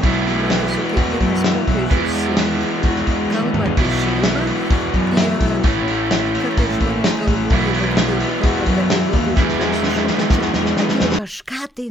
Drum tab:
HH |o-o-o-o-o-o-o-o-|o-o-o-o-o-o-----|o-o-o-o-o-o-o-o-|o-o-o-o-o-o-o-o-|
SD |----o-------o---|----o----o--o---|----o-------o---|----o-------o---|
T1 |----------------|-------------o--|----------------|----------------|
T2 |----------------|--------------o-|----------------|----------------|
FT |----------------|---------------o|----------------|----------------|
BD |o-------o-o---o-|o-------o-o-----|o-------o-o---o-|o-------o-o---o-|

HH |o-o-o-o-o-o-o-o-|----------------|
SD |----o-------o---|oooooooooooooooo|
T1 |----------------|----------------|
T2 |----------------|----------------|
FT |----------------|----------------|
BD |o-------o-o---o-|o-------o-------|